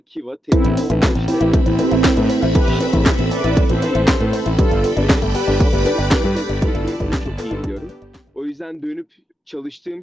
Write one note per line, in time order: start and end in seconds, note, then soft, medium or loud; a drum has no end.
0.52 0.63 A3 medium
0.52 0.84 C4 medium
0.52 4.55 C4 medium
0.52 0.87 C4 medium
0.52 0.84 E4 loud
0.52 0.87 E4 medium
0.52 0.87 A4 medium
0.52 8.61 A4 medium
0.52 0.87 B4 medium
0.52 4.55 E5 medium
0.52 4.55 B5 medium
0.52 kick loud
0.52 closed hi-hat medium
0.64 0.76 A1 medium
0.64 0.76 B3 medium
0.64 closed hi-hat soft
0.77 0.88 C4 medium
0.77 open hi-hat loud
0.90 1.01 A1 medium
0.90 1.10 C4 medium
0.90 0.97 E4 medium
0.90 1.10 E4 medium
0.90 1.10 A4 medium
0.90 1.10 B4 loud
0.90 closed hi-hat soft
1.03 1.14 A3 medium
1.03 kick loud
1.03 snare loud
1.03 clap medium
1.03 closed hi-hat medium
1.15 1.26 A1 medium
1.15 1.26 B3 medium
1.15 closed hi-hat soft
1.28 1.39 C4 medium
1.28 1.60 E4 medium
1.28 1.60 G4 loud
1.28 open hi-hat loud
1.41 1.52 A1 medium
1.41 1.76 C4 medium
1.41 1.47 E4 medium
1.41 1.76 E4 medium
1.41 1.76 A4 medium
1.41 1.76 B4 medium
1.41 closed hi-hat soft
1.53 1.65 A3 medium
1.53 kick loud
1.53 closed hi-hat medium
1.66 1.77 A1 medium
1.66 1.77 B3 medium
1.66 2.45 C4 medium
1.66 2.45 E4 loud
1.66 closed hi-hat soft
1.79 1.90 C4 medium
1.79 1.99 C4 medium
1.79 1.99 E4 medium
1.79 1.99 A4 medium
1.79 1.99 B4 loud
1.79 open hi-hat loud
1.91 2.03 A1 medium
1.91 1.98 E4 medium
1.91 closed hi-hat soft
2.04 2.15 A3 medium
2.04 kick loud
2.04 snare loud
2.04 clap loud
2.04 closed hi-hat medium
2.17 2.28 A2 medium
2.17 2.28 B3 medium
2.17 2.52 C4 medium
2.17 2.52 E4 medium
2.17 2.52 A4 medium
2.17 2.52 B4 medium
2.17 closed hi-hat soft
2.30 2.41 C4 medium
2.30 open hi-hat loud
2.42 2.54 A1 medium
2.42 2.49 E4 medium
2.42 closed hi-hat soft
2.55 2.66 A3 medium
2.55 2.90 C4 medium
2.55 2.90 E4 medium
2.55 2.87 G4 medium
2.55 2.90 A4 medium
2.55 2.87 B4 loud
2.55 2.90 B4 medium
2.55 kick loud
2.55 closed hi-hat medium
2.68 2.79 A1 medium
2.68 2.79 B3 medium
2.68 closed hi-hat soft
2.80 2.92 C4 medium
2.80 open hi-hat loud
2.93 3.04 A1 medium
2.93 3.13 C4 medium
2.93 3.00 E4 medium
2.93 3.13 E4 medium
2.93 3.13 A4 medium
2.93 3.13 B4 loud
2.93 kick medium
2.93 closed hi-hat soft
3.06 3.17 A3 medium
3.06 kick loud
3.06 snare loud
3.06 clap medium
3.06 closed hi-hat medium
3.19 3.30 A1 medium
3.19 3.30 B3 medium
3.19 closed hi-hat soft
3.31 3.43 C4 medium
3.31 3.64 B4 medium
3.31 3.64 D5 loud
3.31 open hi-hat loud
3.44 3.55 A1 medium
3.44 3.79 C4 medium
3.44 3.51 E4 medium
3.44 3.79 E4 medium
3.44 3.79 A4 medium
3.44 3.79 B4 medium
3.44 closed hi-hat soft
3.57 3.68 A3 medium
3.57 kick loud
3.57 closed hi-hat medium
3.69 3.81 A1 medium
3.69 3.81 B3 medium
3.69 4.48 A4 medium
3.69 4.48 C5 loud
3.69 closed hi-hat soft
3.82 3.93 C4 medium
3.82 4.02 C4 medium
3.82 4.02 E4 medium
3.82 4.02 A4 medium
3.82 4.02 B4 loud
3.82 open hi-hat loud
3.95 4.06 A1 medium
3.95 4.02 E4 medium
3.95 closed hi-hat soft
4.08 4.19 A3 medium
4.08 kick loud
4.08 snare loud
4.08 clap loud
4.08 closed hi-hat medium
4.20 4.31 A2 medium
4.20 4.32 B3 medium
4.20 4.56 C4 medium
4.20 4.56 E4 medium
4.20 4.56 A4 medium
4.20 4.56 B4 medium
4.20 closed hi-hat soft
4.33 4.44 C4 medium
4.33 open hi-hat loud
4.46 4.57 A1 medium
4.46 4.52 E4 medium
4.46 closed hi-hat soft
4.58 4.70 G3 medium
4.58 4.94 D4 medium
4.58 4.91 F4 medium
4.58 4.94 G4 medium
4.58 4.91 A4 loud
4.58 4.94 A4 medium
4.58 4.94 B4 medium
4.58 8.61 D5 medium
4.58 6.60 G5 medium
4.58 8.61 B5 medium
4.58 kick loud
4.58 closed hi-hat medium
4.71 4.82 G1 medium
4.71 4.82 A3 medium
4.71 closed hi-hat soft
4.84 4.95 B3 medium
4.84 open hi-hat loud
4.97 5.08 G1 medium
4.97 5.03 D4 medium
4.97 5.17 D4 medium
4.97 5.17 G4 medium
4.97 5.17 A4 medium
4.97 5.17 B4 medium
4.97 closed hi-hat soft
5.09 5.20 G3 medium
5.09 kick loud
5.09 snare loud
5.09 clap medium
5.09 closed hi-hat medium
5.22 5.33 G1 medium
5.22 5.33 A3 medium
5.22 closed hi-hat soft
5.35 5.46 B3 medium
5.35 5.67 G4 medium
5.35 5.67 B4 loud
5.35 open hi-hat loud
5.47 5.59 G1 medium
5.47 5.54 D4 medium
5.47 5.83 D4 medium
5.47 5.83 G4 medium
5.47 5.83 A4 medium
5.47 5.83 B4 medium
5.47 closed hi-hat soft
5.60 5.71 G3 medium
5.60 kick loud
5.60 closed hi-hat medium
5.73 5.84 G1 medium
5.73 5.84 A3 medium
5.73 6.52 G4 medium
5.73 6.52 B4 loud
5.73 closed hi-hat soft
5.86 5.97 B3 medium
5.86 6.06 D4 loud
5.86 6.06 G4 medium
5.86 6.06 A4 medium
5.86 6.06 B4 loud
5.86 open hi-hat loud
5.98 6.09 G1 medium
5.98 6.05 D4 medium
5.98 closed hi-hat soft
6.11 6.22 G3 medium
6.11 kick loud
6.11 snare loud
6.11 clap loud
6.11 closed hi-hat medium
6.24 6.35 G2 medium
6.24 6.35 A3 medium
6.24 6.59 D4 medium
6.24 6.59 G4 medium
6.24 6.59 A4 medium
6.24 6.59 B4 loud
6.24 closed hi-hat soft
6.37 6.48 B3 medium
6.37 open hi-hat loud
6.49 6.60 G1 medium
6.49 6.56 D4 medium
6.49 closed hi-hat soft
6.62 6.73 G3 medium
6.62 6.97 D4 medium
6.62 6.94 F4 medium
6.62 6.97 G4 medium
6.62 6.94 A4 loud
6.62 6.97 A4 medium
6.62 6.97 B4 medium
6.62 8.63 A5 medium
6.62 kick loud
6.62 closed hi-hat medium
6.75 6.86 G1 medium
6.75 6.86 A3 medium
6.75 closed hi-hat soft
6.87 6.98 B3 medium
6.87 open hi-hat loud
7.00 7.11 G1 medium
7.00 7.07 D4 medium
7.00 7.20 D4 medium
7.00 7.20 G4 medium
7.00 7.20 A4 medium
7.00 7.20 B4 medium
7.00 kick medium
7.00 closed hi-hat soft
7.13 7.24 G3 medium
7.13 kick loud
7.13 snare loud
7.13 clap medium
7.13 closed hi-hat medium
7.25 7.37 G1 medium
7.25 7.37 A3 medium
7.25 closed hi-hat soft
7.38 7.49 B3 medium
7.38 7.71 F4 medium
7.38 7.71 A4 loud
7.38 clap medium
7.38 open hi-hat loud
7.51 7.62 G1 medium
7.51 7.58 D4 medium
7.51 7.86 D4 medium
7.51 7.86 G4 medium
7.51 7.86 A4 medium
7.51 7.86 B4 loud
7.51 closed hi-hat soft
7.64 7.75 G3 medium
7.64 kick loud
7.64 closed hi-hat medium
7.76 7.87 G1 medium
7.76 7.87 A3 medium
7.76 8.55 B3 medium
7.76 8.55 G4 loud
7.76 open hi-hat medium
7.89 8.00 B3 medium
7.89 8.09 D4 loud
7.89 8.09 G4 medium
7.89 8.09 A4 medium
7.89 8.09 B4 loud
7.89 open hi-hat loud
8.02 8.13 G1 medium
8.02 8.08 D4 medium
8.02 closed hi-hat soft
8.14 8.26 G3 medium
8.14 kick loud
8.14 snare loud
8.14 clap medium
8.14 closed hi-hat medium
8.27 8.38 G1 medium
8.27 8.38 A3 medium
8.27 8.62 D4 medium
8.27 8.62 G4 medium
8.27 8.62 A4 medium
8.27 8.62 B4 loud
8.27 closed hi-hat soft
8.40 8.51 B3 medium
8.40 open hi-hat loud
8.53 8.64 G1 medium
8.53 8.59 D4 medium
8.53 closed hi-hat soft